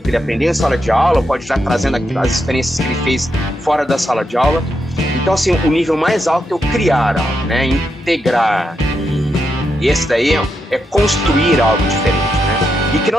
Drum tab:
CC |----------------|----------------|----------------|----------------|
HH |o---o---o---o---|o---o---o---o---|o---o---o---o---|o---o---o---o---|
SD |----o-------o---|----o-------o---|----o-------o---|----o-------o---|
BD |o-------o--o-o--|o-------o-------|o-------o-------|o-------o-------|

CC |------------x---|x-x-x-x-x-x-x-x-|
HH |o---o---o-------|----------------|
SD |----o-----------|----o-------o---|
BD |o-------o--oo---|o-o---o-o-o-----|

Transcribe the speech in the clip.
que ele aprendeu em sala de aula, pode já trazendo aquilo, as experiências que ele fez fora da sala de aula. Então, assim, o nível mais alto é o criar algo, né? integrar e, e esse daí é, é, construir algo diferente, né? E que não